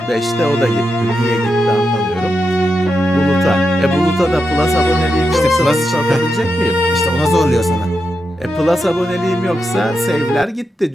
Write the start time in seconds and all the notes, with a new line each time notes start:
0.00 A#2 F4 F5
1.09 A#4 A#5
1.44 G#4 G#5
2.16 F#2 F#4 F#5
2.86 C#4 C#5
3.91 F4 F5
4.26 D#2 F#4 F#5
5.33 C5 C6
5.68 A#2 A#4 A#5
6.43 F2 A#4 A#5
7.25 A4 A5
8.42 D#4 D#5
8.81 A#2 F4 F5
9.56 F#4 F#5
9.74 G#4 G#5
9.92 A#4 A#5
10.29 G#4 G#5